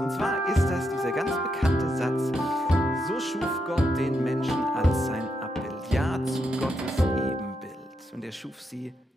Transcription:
Already playing: C3 D4 F4 A4
0.20 G4, tombak tek, frame drum
0.29 G4
0.37 G4
0.44 G4
0.51 G4
0.56 C3 G4, riq, frame drum, tombak dum
0.67 G4
0.75 G4
0.82 G4
0.90 G4, riq
0.98 G4
1.06 G4
1.14 G4
1.27 F4, riq, tombak tek, frame drum
1.62 C3 E4, riq, frame drum, tombak dum
2.00 riq, tombak ka
2.34 riq, tombak tek, frame drum
2.38 D4
2.65 D4
2.69 C3 E4, riq, frame drum, tombak dum
3.07 riq
3.41 F4, riq, tombak tek, frame drum
3.78 C3 E4, riq, frame drum, tombak dum
4.14 riq, tombak ka
4.40 E4
4.49 D4, riq, tombak tek, frame drum
4.77 B3
4.84 C3 C4, riq, frame drum, tombak dum
5.20 riq, tombak ka
5.56 tombak tek, frame drum
5.91 C3, riq, tombak dum, frame drum
6.27 riq, tombak tek
6.35 riq
6.44 riq, tombak ka
6.53 riq
6.61 riq, tombak tek, frame drum
6.70 riq
6.79 riq, tombak ka
6.88 riq
6.97 C2 C4, riq, frame drum, tombak dum

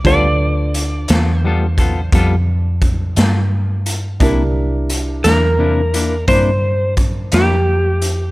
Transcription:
0.04 D2 G3 B3 D4 F4 A4 B4 D5, kick, closed hi-hat
0.74 closed hi-hat
1.08 E2 F4 A4, snare, closed hi-hat
1.12 B3
1.39 C5
1.45 G3 B3 F4 A4
1.78 B3 F4 A4, kick, closed hi-hat
2.12 F2 G3 B3 F4 A4, kick, closed hi-hat
2.82 kick, closed hi-hat
3.16 G2 B3 F4 A4, snare, closed hi-hat
3.86 closed hi-hat
4.20 C2 C3 A#3 D4 E4 G4 A#4, kick, closed hi-hat
4.90 closed hi-hat
5.24 E2 A#3 D4 E4 A#4, snare, closed hi-hat
5.58 C3 A#3 D4 E4
5.94 A#3 D4 E4, closed hi-hat
6.28 G2 C3 A#3 D4 E4 C5, kick, closed hi-hat
6.97 kick, closed hi-hat
7.32 F2 A#3 D4 E4 G4, snare, closed hi-hat
8.02 closed hi-hat

